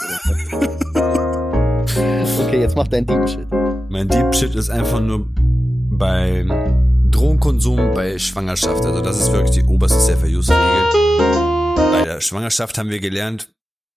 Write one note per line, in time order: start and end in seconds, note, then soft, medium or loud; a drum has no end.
0.25 1.49 D#2 medium
0.52 0.66 A#3 soft
0.52 0.66 D#4 soft
0.52 0.66 G#4 soft
0.52 0.66 C#5 medium
0.95 1.50 C4 medium
0.95 1.50 F4 medium
0.95 1.50 A#4 medium
0.95 1.50 D#5 medium
1.53 2.62 A#1 medium
1.53 1.78 A#3 medium
1.53 1.78 D#4 soft
1.53 1.78 G#4 medium
1.53 1.78 C#5 medium
1.95 2.37 G#3 soft
1.95 2.37 C#4 soft
1.95 2.37 F#4 soft
1.95 2.37 C5 medium
2.39 2.64 A#3 soft
2.39 2.64 D#4 soft
2.39 2.64 G#4 soft
2.39 2.64 C#5 medium
2.66 2.80 E2 medium
2.81 4.05 G#1 medium
3.08 3.22 G#3 medium
3.08 3.22 C#4 soft
3.08 3.22 F#4 medium
3.08 3.23 C5 medium
3.51 3.65 G#3 soft
3.51 3.65 C#4 soft
3.51 3.65 F#4 soft
3.51 3.65 C5 medium
4.09 5.33 A#1 medium
4.09 4.34 C#4 soft
4.09 4.34 F#4 soft
4.09 4.35 C5 soft
4.09 4.35 F5 medium
4.80 4.94 A#3 soft
4.80 4.94 D#4 soft
4.80 4.94 G#4 soft
4.80 4.94 C#5 medium
5.36 6.61 B1 medium
6.50 6.63 D#4 medium
6.50 6.63 G#4 soft
6.50 6.64 C#5 soft
6.50 6.64 E5 medium
6.65 7.89 B1 medium
7.77 7.91 B3 medium
7.77 7.91 E4 soft
7.77 7.91 A4 soft
7.77 7.91 C#5 medium
7.93 8.74 F#1 medium
8.63 9.17 B3 medium
8.63 9.17 E4 medium
8.63 9.17 A4 soft
8.63 9.17 C#5 medium
8.77 9.17 A#1 medium
9.20 10.44 B1 medium
9.20 9.45 B3 soft
9.20 9.45 E4 soft
9.20 9.45 A4 soft
9.20 9.45 C#5 medium
9.90 10.04 B3 medium
9.90 10.04 E4 soft
9.90 10.04 A4 medium
9.90 10.04 C#5 medium
10.48 11.72 D#2 medium
10.48 10.73 C4 soft
10.48 10.73 F4 soft
10.48 10.73 A#4 soft
10.48 10.89 A#4 medium
10.48 10.73 D#5 medium
10.48 open hi-hat soft
10.91 11.21 G#4 medium
10.91 closed hi-hat soft
11.18 11.32 G#3 medium
11.18 11.32 C#4 medium
11.18 11.32 F#4 medium
11.18 11.34 A#4 medium
11.18 11.32 C5 medium
11.18 open hi-hat soft
11.33 11.79 F4 medium
11.33 closed hi-hat soft
11.76 12.04 D#2 medium
11.76 12.01 C4 medium
11.76 12.04 D#4 medium
11.76 12.01 F4 medium
11.76 12.01 A#4 medium
11.76 12.01 D#5 medium
11.76 open hi-hat soft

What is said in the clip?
Oder so. Okay, jetzt mach deinen Diepen-Shit. Mein Deep Shit ist einfach nur beim Drogenkonsum bei Schwangerschaft. Also das ist wirklich die oberste Safer-Use-Regel. Bei der Schwangerschaft haben wir gelernt,